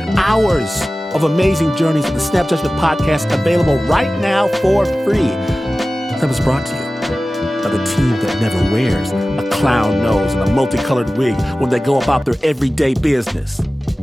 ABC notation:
X:1
M:3/4
L:1/8
Q:1/4=59
K:G
V:1 name="Fiddle"
e2 d2 d2 | e2 c2 A f | e2 d2 f2 | B4 z2 |]
V:2 name="Steel-string acoustic guitar"
G, G B D G D | A,, E c C E C | B,, F B D F D | G, G B D G D |]
V:3 name="Viola"
z6 | z6 | E6 | D4- D z |]
V:4 name="Accordion"
[DB]6 | [Ec]6 | [DB]6- | [DB]6 |]
V:5 name="Accordion" clef=bass
G,6 | A,6- | A,6 | G,6 |]